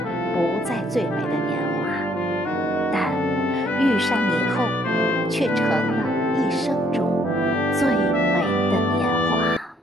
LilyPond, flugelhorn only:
\new Staff \with { instrumentName = "Flugelhorn" } { \time 4/4 \key d \dorian \tempo 4 = 100 f'8 e'4. d'8 c'8 d'4 | dis'4 d'8 c'8 b2 | a8 c'8 d'8 r8 c'4 d'4 | e'8 d'4. b8 a8 b4 | }